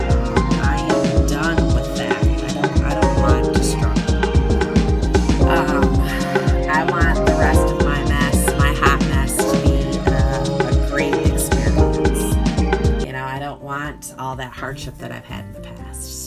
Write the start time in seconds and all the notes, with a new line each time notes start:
Already playing: A#1 C3 A#3 D#4 F4 A#4 C5
0.10 kick, low conga, shaker
0.25 shaker
0.37 G#1 C6, cross-stick, high conga, shaker
0.51 snare, shaker
0.63 G#5, kick, high conga, low conga, shaker
0.78 shaker
0.88 C#3 E3 D#4 E4 G#4 D#5 E5, cross-stick, open hi-hat, high conga, shaker
0.92 C#5
1.04 snare, shaker
1.16 G#1, kick, low conga, shaker
1.31 high conga, shaker
1.43 high conga, shaker
1.57 G#1, cross-stick, high conga, shaker
1.69 kick, shaker
1.84 shaker
1.96 high conga, shaker
2.11 cross-stick, shaker
2.22 kick, low conga, shaker
2.38 shaker
2.49 high conga, shaker
2.64 cross-stick, shaker
2.76 G#1, kick, high conga, low conga, shaker
2.90 C5 G#5, shaker
3.02 G#1 C#5 A#5, cross-stick, open hi-hat, high conga, shaker
3.17 A#1 C5 G#5, shaker
3.27 G#1 D#3 G#3 A#3 D#4 G4 G#4 G5, kick, low conga, shaker
3.31 A#4
3.43 high conga, shaker
3.55 G#1, cross-stick, high conga, shaker
3.70 high conga, shaker
3.82 kick, shaker
3.96 snare, shaker
4.08 A#1, high conga, shaker
4.23 cross-stick, shaker
4.35 G#1, kick, low conga, shaker
4.50 C2, shaker
4.61 cross-stick, high conga, shaker
4.76 G#1, snare, shaker
4.88 kick, high conga, low conga, shaker
5.02 G#1, shaker
5.14 A#1, cross-stick, open hi-hat, high conga, shaker
5.29 G#1, snare, shaker
5.39 G#1 C#3 G3 C#4 F4 G4 C5, kick, low conga, shaker
5.44 C5
5.56 high conga, shaker
5.68 high conga, shaker
5.82 G#1, cross-stick, high conga, shaker
5.94 kick, shaker
6.08 shaker
6.20 high conga, shaker
6.35 cross-stick, shaker
6.47 kick, low conga, shaker
6.63 shaker
6.74 high conga, shaker
6.88 cross-stick, shaker
7.00 G1, kick, high conga, low conga, shaker
7.15 G4 D#5, shaker
7.27 G1 F5, cross-stick, open hi-hat, high conga, shaker
7.42 A#1 A#4 G5, shaker
7.52 G#1 C3 A#3 D#4 F4 A#4, kick, low conga, shaker
7.56 C5
7.68 high conga, shaker
7.80 G#1, cross-stick, high conga, shaker
7.95 high conga, shaker
8.06 kick, shaker
8.21 snare, shaker
8.33 A#1, high conga, shaker
8.48 cross-stick, shaker
8.59 kick, low conga, shaker
8.75 shaker
8.86 G#1, cross-stick, high conga, shaker
9.01 snare, shaker
9.13 kick, high conga, low conga, shaker
9.27 shaker
9.38 C#3 E3 D#4 E4 G#4 D#5, cross-stick, open hi-hat, high conga, shaker
9.42 C5
9.48 C#5
9.54 snare, shaker
9.66 G#1, kick, low conga, shaker
9.80 high conga, shaker
9.92 high conga, shaker
10.07 G#1, cross-stick, high conga, shaker
10.19 kick, shaker
10.33 shaker
10.45 high conga, shaker
10.60 cross-stick, shaker
10.72 kick, low conga, shaker
10.87 shaker
10.98 D#4 E4 G#4 A#4, high conga, shaker
11.13 cross-stick, shaker
11.25 G#1, kick, high conga, low conga, shaker
11.40 shaker
11.52 G#1, cross-stick, open hi-hat, high conga, shaker
11.66 A#1, shaker
11.76 G#1 D#3 G#3 A#3 D#4 G4 G#4 G5, kick, low conga, shaker
11.81 A#4
11.93 high conga, shaker
12.05 G#1, cross-stick, high conga, shaker
12.20 high conga, shaker
12.31 kick, shaker
12.46 snare, shaker
12.57 A#1, high conga, shaker
12.73 cross-stick, shaker
12.84 kick, low conga, shaker
13.00 shaker